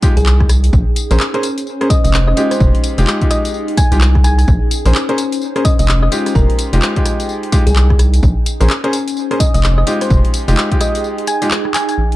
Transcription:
Already playing: D#4 G#4 G5
0.03 G#3 D#4 F4 G4, kick, closed hi-hat, tambourine
0.17 C2 G#4, closed hi-hat, tambourine
0.26 clap, tambourine
0.40 kick, cross-stick
0.49 cross-stick, closed hi-hat, tambourine
0.64 closed hi-hat, tambourine
0.73 A#1 C#4, kick, tambourine
0.96 closed hi-hat, tambourine
1.11 A#1 C#4 G#4 A#4 C5, closed hi-hat, tambourine
1.18 C5, clap, tambourine
1.34 C#4 G#4 A#4 C5 G#5, closed hi-hat
1.43 closed hi-hat, tambourine
1.58 closed hi-hat, tambourine
1.67 tambourine
1.81 C#4 G#4 A#4 C5, cross-stick, closed hi-hat
1.90 D#5, kick, closed hi-hat, tambourine
2.04 F1 D#5, closed hi-hat, tambourine
2.14 clap, tambourine
2.27 D#5, cross-stick
2.37 G#3 D#4 F4 G4, closed hi-hat, tambourine
2.51 C5, cross-stick, closed hi-hat, tambourine
2.60 F1, kick, tambourine
2.75 G5, closed hi-hat
2.82 G#4, closed hi-hat, tambourine
2.98 F1 G#3 D#4 F4 G4, closed hi-hat, tambourine
3.07 clap, tambourine
3.22 G#3 D#4 F4 G4, kick, closed hi-hat
3.31 D#5, cross-stick, closed hi-hat, tambourine
3.45 closed hi-hat, tambourine
3.54 tambourine
3.68 closed hi-hat
3.77 G#5, kick, closed hi-hat, tambourine
3.92 C2 G#3 D#4 F4 G4, closed hi-hat, tambourine
4.01 clap, tambourine
4.15 kick, cross-stick
4.24 G#5, cross-stick, closed hi-hat, tambourine
4.38 G#5, closed hi-hat, tambourine
4.48 A#1 C#4, kick, tambourine
4.62 C5
4.71 closed hi-hat, tambourine
4.85 A#1 C#4 G#4 A#4 C5, closed hi-hat, tambourine
4.95 clap, tambourine
5.09 C#4 G#4 A#4 C5 G#5, closed hi-hat
5.18 closed hi-hat, tambourine
5.32 closed hi-hat, tambourine
5.41 tambourine
5.56 C#4 G#4 A#4 C5, cross-stick, closed hi-hat
5.65 D#5, kick, closed hi-hat, tambourine
5.79 F1 D#5, closed hi-hat, tambourine
5.88 clap, tambourine
6.03 D#5, cross-stick
6.12 G#3 D#4 F4 G4, closed hi-hat, tambourine
6.26 cross-stick, closed hi-hat, tambourine
6.34 F1 A#4 G5, kick, tambourine
6.50 closed hi-hat
6.54 G#4
6.59 closed hi-hat, tambourine
6.73 F1 G#3 D#4 F4 G4, closed hi-hat, tambourine
6.82 clap, tambourine
6.96 G#3 D#4 F4 G4, kick, closed hi-hat
7.06 cross-stick, closed hi-hat, tambourine
7.20 closed hi-hat, tambourine
7.29 tambourine
7.43 closed hi-hat
7.52 G#3 D#4 F4 G4, kick, closed hi-hat, tambourine
7.67 C2 G#4, closed hi-hat, tambourine
7.76 clap, tambourine
7.90 kick, cross-stick
7.99 cross-stick, closed hi-hat, tambourine
8.14 closed hi-hat, tambourine
8.23 A#1 C#4, kick, tambourine
8.44 G#5, closed hi-hat, tambourine
8.60 A#1 C#4 G#4 A#4 C5, closed hi-hat, tambourine
8.70 clap, tambourine
8.84 C#4 G#4 A#4 C5, closed hi-hat
8.93 closed hi-hat, tambourine
9.08 closed hi-hat, tambourine
9.17 tambourine
9.31 C#4 G#4 A#4 C5, cross-stick, closed hi-hat
9.40 D#5, kick, closed hi-hat, tambourine
9.54 F1 D#5, closed hi-hat, tambourine
9.63 clap, tambourine
9.78 D#5, cross-stick
9.87 G#3 D#4 F4 G4, closed hi-hat, tambourine
10.01 C5 G5, cross-stick, closed hi-hat, tambourine
10.10 F1, kick, tambourine
10.23 G#4, closed hi-hat
10.34 closed hi-hat, tambourine
10.48 F1 G#3 D#4 F4 G4, closed hi-hat, tambourine
10.57 clap, tambourine
10.71 G#3 D#4 F4 G4, kick, closed hi-hat
10.81 D#5, cross-stick, closed hi-hat, tambourine
10.95 closed hi-hat, tambourine
11.04 tambourine
11.18 closed hi-hat
11.27 G#5, closed hi-hat, tambourine
11.42 G#3 D#4 F4 G4, closed hi-hat, tambourine
11.51 clap, tambourine
11.65 cross-stick
11.74 G#5, clap, closed hi-hat, tambourine
11.89 G#5, closed hi-hat, tambourine
11.97 A#1 C#4
12.12 closed hi-hat

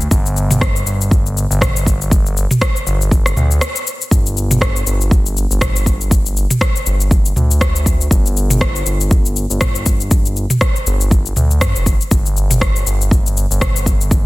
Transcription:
0.01 shaker
0.11 G1, kick, shaker
0.26 shaker
0.36 shaker
0.51 mid tom, shaker
0.61 kick, cross-stick, shaker
0.76 shaker
0.86 G1, shaker
1.01 shaker
1.11 kick, shaker
1.26 shaker
1.37 shaker
1.50 G1, shaker
1.61 kick, cross-stick, mid tom, shaker
1.76 shaker
1.86 kick, shaker
2.01 shaker
2.11 kick, shaker
2.26 shaker
2.37 shaker
2.51 mid tom, shaker
2.61 kick, cross-stick, shaker
2.76 shaker
2.86 G1, shaker
3.01 shaker
3.11 kick, shaker
3.26 cross-stick, shaker
3.36 D2, mid tom, shaker
3.51 shaker
3.61 cross-stick, shaker
3.76 shaker
3.87 shaker
4.01 shaker
4.11 G1, kick, shaker
4.26 shaker
4.37 shaker
4.51 mid tom, shaker
4.61 kick, cross-stick, shaker
4.76 shaker
4.86 G1, shaker
5.01 shaker
5.11 kick, shaker
5.26 shaker
5.37 shaker
5.51 G1, shaker
5.61 kick, cross-stick, mid tom, shaker
5.76 shaker
5.86 kick, shaker
6.01 shaker
6.11 kick, shaker
6.26 shaker
6.37 shaker
6.50 mid tom, shaker
6.61 kick, cross-stick, shaker
6.76 shaker
6.86 G1, shaker
7.00 shaker
7.11 kick, shaker
7.26 shaker
7.36 D2, mid tom, shaker
7.51 shaker
7.61 kick, cross-stick, shaker
7.76 shaker
7.86 kick, shaker
8.01 shaker
8.11 G1, kick, shaker
8.26 shaker
8.37 shaker
8.50 mid tom, shaker
8.61 kick, cross-stick, shaker
8.76 shaker
8.86 G1, shaker
9.01 shaker
9.11 kick, shaker
9.25 shaker
9.36 shaker
9.50 G1, shaker
9.61 kick, cross-stick, mid tom, shaker
9.75 shaker
9.86 kick, shaker
10.00 shaker
10.11 kick, shaker
10.26 shaker
10.36 shaker
10.50 mid tom, shaker
10.61 kick, cross-stick, shaker
10.76 shaker
10.86 G1, shaker
11.01 shaker
11.11 kick, shaker
11.26 shaker
11.36 D2, mid tom, shaker
11.51 shaker
11.61 G2, kick, cross-stick, shaker
11.76 F1, shaker
11.86 G1, kick, shaker
12.01 shaker
12.11 G1, kick, shaker
12.26 shaker
12.37 shaker
12.51 mid tom, shaker
12.61 kick, cross-stick, shaker
12.76 shaker
12.86 G1, shaker
13.01 shaker
13.11 kick, shaker
13.26 shaker
13.37 shaker
13.51 G1, shaker
13.61 kick, cross-stick, mid tom, shaker
13.76 shaker
13.86 kick, shaker
14.01 shaker
14.11 kick, shaker

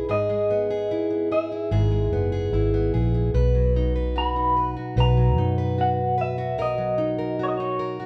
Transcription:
Already playing: D#4 B4
0.09 G#1 G#2 G#4 D#5
0.29 G#3
0.50 B3
0.70 G#4
0.91 E4
1.10 B3
1.32 G#4 E5
1.52 E4
1.71 G#1 G#2 G#4
1.91 G#3
2.12 F#1 B3
2.32 G#4
2.52 G#1 E4
2.74 B3
2.94 A#1 G#4
3.15 E4
3.34 B1 B2 B4
3.55 F#3
3.76 D#4
3.96 B4
4.16 F#4 B5
4.36 D#4
4.57 B4
4.74 F#4 A#5
4.96 B1 B2 B4
5.00 A#5
5.17 F#3
5.37 F#2 D#4
5.58 B4
5.78 F#4 F#5
6.18 B4 E5
6.38 F#4
6.58 B1 B2 A#4 D#5
6.78 F#3
6.98 D#4
7.19 A#4
7.39 F#4
7.43 C#5
7.48 D#5
7.57 D#4 C#5
7.79 A#4
8.00 F#4

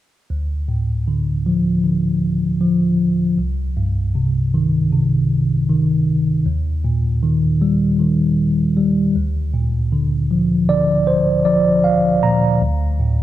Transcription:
0.30 D2
0.68 A2
1.08 D3
1.46 F3
1.84 D3
2.61 F3
3.38 C2
3.77 G2
4.15 C3
4.54 D#3
4.92 C3
5.69 D#3
6.46 D#2
6.84 A#2
7.23 D#3
7.62 G3
8.00 D#3
8.77 G3
9.16 D2
9.54 A#2
9.92 D3
10.31 F3
10.69 D3 D5
11.07 C5
11.45 F3 D5
11.84 F5
12.23 A#2 A#5
12.61 D2
13.00 A2

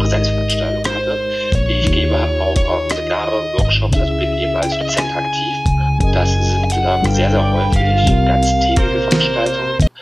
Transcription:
Already playing: G#1 G#3 D#4 G4 A#4 D#5
0.50 closed hi-hat
0.84 C5, cross-stick, closed hi-hat
1.52 A#1 C#5, kick, closed hi-hat
1.82 D#3 D#4
1.87 D#2 F4 G4, kick, closed hi-hat
1.92 C#5
2.56 C#5, kick, closed hi-hat
2.90 D#5, cross-stick, closed hi-hat
3.59 G#1 D#5, kick, closed hi-hat
3.89 C#3 C#4, closed hi-hat
3.93 C#2 D#4 G#4 E5, kick
3.99 E4 E5
4.62 G5, closed hi-hat
4.72 E5
4.81 D#5
4.89 E5
4.97 G#5, cross-stick, closed hi-hat
5.66 C#2, kick, closed hi-hat
5.99 F#1 F#3 C#4 G#4 G#5, kick, closed hi-hat
6.03 A#4 D#5
6.64 G#5
6.70 F#5, closed hi-hat
7.02 G1 G3 D4 A4 B4 G5, cross-stick, closed hi-hat
7.07 F5
7.38 D5
7.55 B4
7.73 G1 G4 F5, kick, closed hi-hat
7.92 F4
8.03 C3 C4, kick, closed hi-hat
8.08 C2 G4 A#4
8.14 F5
8.43 closed hi-hat
8.76 A#1 A#3 A#4 C5, kick, closed hi-hat
9.11 snare, closed hi-hat
9.46 closed hi-hat
9.80 D#2 D#5, kick, closed hi-hat

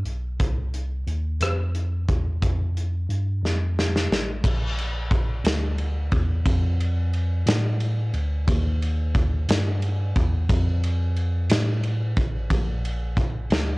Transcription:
0.05 B1, closed hi-hat
0.40 C2, kick, closed hi-hat
0.74 closed hi-hat
1.07 D#2, closed hi-hat
1.41 F2, cross-stick, closed hi-hat
1.75 closed hi-hat
2.08 E2, kick, closed hi-hat
2.42 F2, kick, closed hi-hat
2.77 closed hi-hat
3.09 G2, closed hi-hat
3.43 F2, snare
3.79 snare
3.96 snare
4.10 A1, snare
4.44 A#1, kick, crash
4.78 ride
5.11 kick, ride
5.44 D2, snare, ride
5.78 ride
6.12 E2, kick, ride
6.46 F2, kick, ride
6.80 ride
7.13 ride
7.46 A2, snare, ride
7.80 ride
8.14 D2, ride
8.47 D#2, kick, ride
8.82 ride
9.15 kick, ride
9.49 G2, snare, ride
9.82 ride
10.16 E2, kick, ride
10.49 F2, kick, ride
10.84 ride
11.16 ride
11.50 A2, snare, ride
11.83 ride
12.17 A1, kick, ride
12.50 A#1, kick, ride
12.85 ride
13.17 kick, ride
13.50 D2, snare, ride

